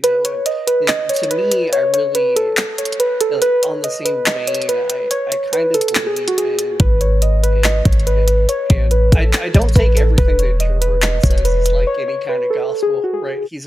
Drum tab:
HH |x-----x-----x-----x-----x-----x-x-x-x-----x-----|x-----x-----x-----x-----x-----x-x-x-x-----x-----|x-----x-----x-----x-----x-----x-x-x-x-----x-----|x-----x-----x-----x-x-x-x-----x--x--x-----x-----|
CP |------------------------x-----------------------|------------------------x-----------------------|------------------------x-----------------------|------------------------x-----------------------|
BD |------------------------------------------------|------------------------------------------------|------------------------------------------------|------------------------------------------------|

HH |x-----x-----x-----x-----x-----x-x-x-x-----x-----|x-----x-----x-----x-----x-----x-x-x-x-----x-----|x-----x-----x-----x-----x-----x-x-x-x-----x-----|------------------------------------------------|
CP |------------------------x-----------------------|------------------------x-----------------------|------------------------x-----------------------|------------------------------------------------|
BD |o-----------------------------o-----------------|------o-----------o-----------o-----o-----------|o-----------------------------o-----------------|------------------------------------------------|